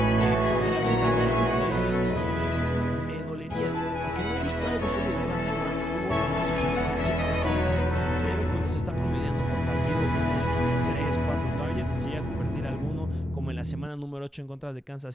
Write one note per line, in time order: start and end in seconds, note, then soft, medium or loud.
0.00 0.81 A1 loud
0.00 0.81 A2 loud
0.00 0.79 E3 loud
0.00 0.38 F#3 medium
0.00 1.66 F#3 loud
0.00 0.83 D#4 loud
0.00 0.66 E4 loud
0.00 0.79 F#4 loud
0.00 0.79 C#5 medium
0.00 0.79 C#5 loud
0.00 0.18 G#5 loud
0.00 0.19 B5 loud
0.19 0.27 A4 loud
0.19 0.40 F#5 loud
0.19 0.41 A5 loud
0.40 0.83 E3 loud
0.40 0.61 G#4 loud
0.40 0.64 E5 loud
0.40 0.62 G#5 loud
0.62 0.83 F#4 loud
0.62 0.84 D#5 loud
0.62 0.83 F#5 loud
0.83 1.69 A#1 loud
0.83 1.69 A#2 loud
0.83 1.72 E3 loud
0.83 1.26 F#3 loud
0.83 1.69 C#4 loud
0.83 1.69 E4 loud
0.83 1.72 F#4 loud
0.83 0.91 A#4 loud
0.83 1.72 C#5 medium
0.83 1.73 C#5 loud
0.83 1.06 F#5 loud
0.83 1.05 A#5 loud
1.05 1.09 G#4 loud
1.05 1.14 E5 loud
1.05 1.16 G#5 loud
1.15 1.27 F#4 loud
1.15 1.28 D#5 loud
1.15 1.27 F#5 loud
1.26 1.70 G#3 loud
1.26 1.49 G#4 loud
1.26 1.48 E5 loud
1.26 1.48 G#5 loud
1.48 1.59 F#4 loud
1.48 1.53 D#5 loud
1.48 1.60 F#5 loud
1.59 1.70 E4 loud
1.59 1.64 C#5 loud
1.59 1.71 E5 loud
1.69 2.14 B1 loud
1.69 2.15 B2 loud
1.69 2.15 F#3 medium
1.69 2.14 A3 medium
1.69 2.14 B3 medium
1.69 1.78 D#4 loud
1.69 2.15 F#4 loud
1.69 2.17 A4 loud
1.69 1.91 B4 loud
1.69 3.28 B4 medium
1.69 2.15 B4 loud
1.69 1.92 D#5 loud
1.91 2.03 C#4 medium
1.91 2.03 A4 loud
1.91 2.04 C#5 loud
2.04 2.15 D#4 medium
2.04 2.09 B4 medium
2.04 2.16 D#5 loud
2.14 3.30 E1 loud
2.14 3.30 E2 loud
2.14 2.79 E2 loud
2.14 3.26 E3 medium
2.14 3.28 G#3 medium
2.14 3.28 B3 medium
2.14 3.26 E4 loud
2.14 3.04 E4 medium
2.14 3.29 G#4 medium
2.14 3.03 B4 medium
2.14 3.26 B4 medium
2.14 3.06 E5 loud
3.50 6.06 E1 loud
3.50 6.06 E2 medium
3.50 4.13 E2 loud
3.50 3.92 E3 medium
3.50 6.06 E3 medium
3.50 3.66 B3 medium
3.50 4.78 E4 medium
3.50 3.92 E4 medium
3.50 3.66 E4 medium
3.50 3.91 G#4 medium
3.50 3.91 B4 medium
3.50 3.66 B4 medium
3.50 4.78 B4 loud
3.50 3.56 G#5 loud
3.50 3.58 G#5 loud
3.73 3.96 A5 loud
3.73 3.95 A5 loud
3.94 4.37 E3 medium
3.94 4.37 E4 medium
3.94 4.37 G#4 medium
3.94 4.37 B4 medium
3.94 4.03 G#5 loud
3.94 4.18 G#5 loud
4.16 4.39 F#5 loud
4.16 4.38 F#5 loud
4.38 4.80 E3 medium
4.38 4.46 E4 medium
4.38 4.81 G#4 medium
4.38 4.81 B4 medium
4.38 4.61 E5 loud
4.59 4.81 D#4 medium
4.59 4.81 D#5 loud
4.81 5.42 E2 loud
4.81 5.23 E3 loud
4.81 4.96 A3 loud
4.81 5.23 C#4 loud
4.81 7.40 C#4 medium
4.81 4.96 E4 loud
4.81 5.23 E4 medium
4.81 7.45 A4 loud
4.81 5.23 A4 medium
4.81 5.13 C#5 loud
4.81 4.97 C#5 medium
5.14 5.26 B4 medium
5.14 5.25 B4 loud
5.24 6.08 E3 loud
5.24 6.08 C#4 loud
5.24 6.08 E4 medium
5.24 6.08 A4 medium
5.24 5.88 A4 loud
5.24 5.87 A4 loud
6.09 8.63 E1 loud
6.09 8.63 E2 loud
6.09 6.71 E2 loud
6.09 6.96 E3 loud
6.09 7.41 E3 loud
6.09 6.25 A3 loud
6.09 6.96 C#4 loud
6.09 6.25 E4 loud
6.09 6.96 E4 loud
6.09 6.96 A4 loud
6.09 6.25 C#5 loud
6.09 6.30 E5 loud
6.09 6.16 E5 loud
6.31 6.53 A5 loud
6.31 6.38 A5 loud
6.53 6.75 G#5 loud
6.75 6.83 F#5 loud
6.75 6.97 F#5 loud
6.97 7.43 E3 medium
6.97 7.42 C#4 loud
6.97 7.43 E4 loud
6.97 7.43 A4 medium
6.97 7.22 E5 loud
6.97 7.20 E5 loud
7.19 7.43 D#5 loud
7.19 7.44 D#5 loud
7.43 7.51 E2 medium
7.43 7.90 F#3 loud
7.43 8.63 F#3 loud
7.43 7.60 F#3 loud
7.43 7.90 B3 loud
7.43 7.60 D#4 loud
7.43 7.89 D#4 loud
7.43 8.63 D#4 loud
7.43 7.89 F#4 loud
7.43 7.60 B4 medium
7.43 8.65 B4 loud
7.43 7.78 C#5 loud
7.52 7.59 E2 soft
7.60 7.67 E2 medium
7.68 7.74 E2 medium
7.75 7.83 E2 medium
7.75 7.84 B4 loud
7.80 7.91 B4 loud
7.84 7.91 E2 medium
7.90 7.99 E2 medium
7.90 8.66 F#3 loud
7.90 8.66 B3 loud
7.90 8.66 D#4 medium
7.90 8.66 F#4 medium
7.90 8.63 A4 loud
8.00 8.07 E2 medium
8.09 8.16 E2 medium
8.17 8.25 E2 medium
8.26 8.33 E2 medium
8.34 8.42 E2 medium
8.43 8.50 E2 loud
8.52 8.60 E2 loud
8.61 8.68 E2 medium
8.70 8.77 E2 loud
8.79 8.87 E2 loud
8.90 12.78 E1 loud
8.90 12.78 E2 loud
8.90 8.98 E2 loud
8.90 12.77 E3 medium
8.90 12.78 E3 medium
8.90 12.78 B3 medium
8.90 12.77 E4 medium
8.90 12.78 E4 loud
8.90 12.77 G#4 medium
8.90 12.78 G#4 loud
8.90 12.77 B4 medium
8.90 12.78 B4 medium
8.90 12.77 G#5 loud
8.98 9.05 E2 loud
9.05 9.11 E2 loud
9.11 9.18 E2 medium
9.18 9.25 E2 loud
9.25 9.32 E2 loud
9.32 9.39 E2 loud
9.39 9.46 E2 loud
9.46 9.53 E2 loud
9.53 9.60 E2 loud
9.60 9.67 E2 loud
9.68 9.74 E2 loud
9.74 9.81 E2 loud
9.81 9.88 E2 loud
9.88 9.94 E2 loud
9.94 10.01 E2 loud
10.01 10.08 E2 loud
10.08 10.15 E2 loud
10.15 10.22 E2 loud
10.22 10.28 E2 medium
10.28 10.35 E2 loud
10.35 10.42 E2 loud
10.42 10.49 E2 loud
10.49 10.56 E2 loud
10.56 10.62 E2 loud
10.62 10.69 E2 medium
10.69 10.76 E2 loud
10.76 10.83 E2 loud
10.83 10.89 E2 loud
10.89 10.96 E2 medium
10.96 11.03 E2 loud
11.03 11.10 E2 medium
11.11 11.17 E2 loud
11.17 11.24 E2 medium
11.24 11.30 E2 loud
11.30 11.37 E2 medium
11.37 11.44 E2 loud
11.44 11.50 E2 loud
11.50 11.57 E2 loud
11.57 11.64 E2 medium
11.65 11.71 E2 loud
11.71 11.78 E2 medium
11.78 11.85 E2 loud
11.85 11.92 E2 loud
11.92 11.99 E2 loud
11.99 12.06 E2 loud
12.06 12.13 E2 loud
12.14 12.20 E2 loud
12.20 12.27 E2 loud
12.27 12.34 E2 loud
12.34 12.41 E2 loud
12.41 12.47 E2 medium
12.48 12.54 E2 loud
12.54 12.60 E2 medium
12.60 12.67 E2 loud
12.67 12.74 E2 medium
12.74 12.81 E2 loud
12.81 12.88 E2 loud
12.88 12.95 E2 loud
12.95 13.02 E2 medium
13.02 13.09 E2 loud
13.09 13.16 E2 loud